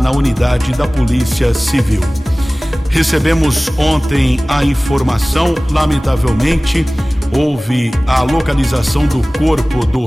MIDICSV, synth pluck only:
0, 0, Header, 1, 2, 480
1, 0, Start_track
1, 0, Key_signature, 4, "minor"
1, 0, Tempo, 472441
1, 374, Time_signature, 4, 2, 24, 8
1, 10115, End_track
2, 0, Start_track
2, 0, Title_t, "Synth pluck"
2, 0, Program_c, 0, 84
2, 133, Note_on_c, 0, 61, 73
2, 197, Note_off_c, 0, 61, 0
2, 259, Note_on_c, 0, 64, 79
2, 317, Note_off_c, 0, 64, 0
2, 499, Note_on_c, 0, 64, 78
2, 538, Note_off_c, 0, 64, 0
2, 614, Note_on_c, 0, 61, 105
2, 656, Note_off_c, 0, 61, 0
2, 853, Note_on_c, 0, 64, 78
2, 896, Note_off_c, 0, 64, 0
2, 978, Note_on_c, 0, 61, 105
2, 1018, Note_off_c, 0, 61, 0
2, 1220, Note_on_c, 0, 64, 78
2, 1258, Note_off_c, 0, 64, 0
2, 1334, Note_on_c, 0, 61, 104
2, 1376, Note_off_c, 0, 61, 0
2, 1574, Note_on_c, 0, 64, 80
2, 1616, Note_off_c, 0, 64, 0
2, 1699, Note_on_c, 0, 61, 105
2, 1738, Note_off_c, 0, 61, 0
2, 1939, Note_on_c, 0, 64, 76
2, 1978, Note_off_c, 0, 64, 0
2, 2054, Note_on_c, 0, 61, 99
2, 2096, Note_off_c, 0, 61, 0
2, 2294, Note_on_c, 0, 64, 87
2, 2336, Note_off_c, 0, 64, 0
2, 2418, Note_on_c, 0, 61, 100
2, 2458, Note_off_c, 0, 61, 0
2, 2659, Note_on_c, 0, 64, 77
2, 2698, Note_off_c, 0, 64, 0
2, 2773, Note_on_c, 0, 61, 96
2, 2816, Note_off_c, 0, 61, 0
2, 3013, Note_on_c, 0, 64, 85
2, 3056, Note_off_c, 0, 64, 0
2, 3139, Note_on_c, 0, 61, 103
2, 3178, Note_off_c, 0, 61, 0
2, 3379, Note_on_c, 0, 64, 77
2, 3418, Note_off_c, 0, 64, 0
2, 3494, Note_on_c, 0, 61, 104
2, 3536, Note_off_c, 0, 61, 0
2, 3734, Note_on_c, 0, 64, 84
2, 3777, Note_off_c, 0, 64, 0
2, 3859, Note_on_c, 0, 61, 99
2, 3898, Note_off_c, 0, 61, 0
2, 4100, Note_on_c, 0, 64, 79
2, 4139, Note_off_c, 0, 64, 0
2, 4214, Note_on_c, 0, 61, 102
2, 4257, Note_off_c, 0, 61, 0
2, 4454, Note_on_c, 0, 64, 78
2, 4496, Note_off_c, 0, 64, 0
2, 4579, Note_on_c, 0, 61, 101
2, 4618, Note_off_c, 0, 61, 0
2, 4820, Note_on_c, 0, 64, 78
2, 4858, Note_off_c, 0, 64, 0
2, 4934, Note_on_c, 0, 61, 105
2, 4977, Note_off_c, 0, 61, 0
2, 5173, Note_on_c, 0, 64, 80
2, 5216, Note_off_c, 0, 64, 0
2, 5298, Note_on_c, 0, 61, 110
2, 5338, Note_off_c, 0, 61, 0
2, 5539, Note_on_c, 0, 64, 75
2, 5578, Note_off_c, 0, 64, 0
2, 5653, Note_on_c, 0, 61, 107
2, 5696, Note_off_c, 0, 61, 0
2, 5893, Note_on_c, 0, 64, 75
2, 5936, Note_off_c, 0, 64, 0
2, 6020, Note_on_c, 0, 61, 106
2, 6058, Note_off_c, 0, 61, 0
2, 6260, Note_on_c, 0, 64, 78
2, 6298, Note_off_c, 0, 64, 0
2, 6375, Note_on_c, 0, 61, 104
2, 6417, Note_off_c, 0, 61, 0
2, 6615, Note_on_c, 0, 64, 78
2, 6657, Note_off_c, 0, 64, 0
2, 6741, Note_on_c, 0, 61, 106
2, 6779, Note_off_c, 0, 61, 0
2, 6981, Note_on_c, 0, 64, 77
2, 7019, Note_off_c, 0, 64, 0
2, 7095, Note_on_c, 0, 61, 107
2, 7137, Note_off_c, 0, 61, 0
2, 7336, Note_on_c, 0, 61, 79
2, 7377, Note_off_c, 0, 61, 0
2, 7461, Note_on_c, 0, 61, 75
2, 7519, Note_off_c, 0, 61, 0
2, 7701, Note_on_c, 0, 73, 74
2, 7739, Note_off_c, 0, 73, 0
2, 7815, Note_on_c, 0, 61, 75
2, 7857, Note_off_c, 0, 61, 0
2, 8055, Note_on_c, 0, 61, 107
2, 8097, Note_off_c, 0, 61, 0
2, 8295, Note_on_c, 0, 64, 83
2, 8337, Note_off_c, 0, 64, 0
2, 8420, Note_on_c, 0, 61, 107
2, 8459, Note_off_c, 0, 61, 0
2, 8659, Note_on_c, 0, 64, 82
2, 8698, Note_off_c, 0, 64, 0
2, 8774, Note_on_c, 0, 61, 110
2, 8816, Note_off_c, 0, 61, 0
2, 9015, Note_on_c, 0, 64, 79
2, 9057, Note_off_c, 0, 64, 0
2, 9141, Note_on_c, 0, 61, 106
2, 9179, Note_off_c, 0, 61, 0
2, 9380, Note_on_c, 0, 64, 76
2, 9419, Note_off_c, 0, 64, 0
2, 9495, Note_on_c, 0, 61, 105
2, 9537, Note_off_c, 0, 61, 0
2, 9735, Note_on_c, 0, 64, 76
2, 9777, Note_off_c, 0, 64, 0
2, 9861, Note_on_c, 0, 61, 100
2, 9899, Note_off_c, 0, 61, 0
2, 10115, End_track
0, 0, End_of_file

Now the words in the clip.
na unidade da Polícia Civil. Recebemos ontem a informação, lamentavelmente, houve a localização do corpo do